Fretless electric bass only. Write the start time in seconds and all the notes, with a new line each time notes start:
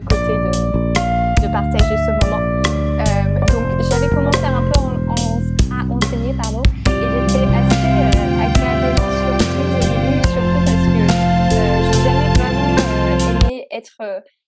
0.10 A#1
0.74 A#1
1.37 D2
2.22 A#1
2.64 D2
3.06 G1
3.48 F1
4.11 F1
4.75 E1
5.59 C2
6.86 C2
7.49 C2
8.13 D2
8.97 C2
9.40 F2
9.82 G1
10.24 F1
10.87 F1
11.51 F1
12.36 C2